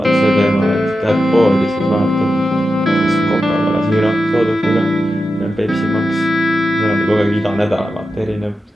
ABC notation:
X:1
M:4/4
L:1/16
Q:"Swing 16ths" 1/4=85
K:Am
V:1 name="Tenor saxophone"
C3 A,3 C4 C6 | E3 D3 E4 E3 z3 | E12 z4 |]
V:2 name="Tine electric piano" clef=bass
[A,,E,G,C]4 z2 [A,,E,G,C]2 z2 [A,,E,G,C]4 [A,,E,G,C]2 | [A,,E,G,D]8- [A,,E,G,D]2 [A,,E,G,D]4 z2 | [A,,E,G,C]16 |]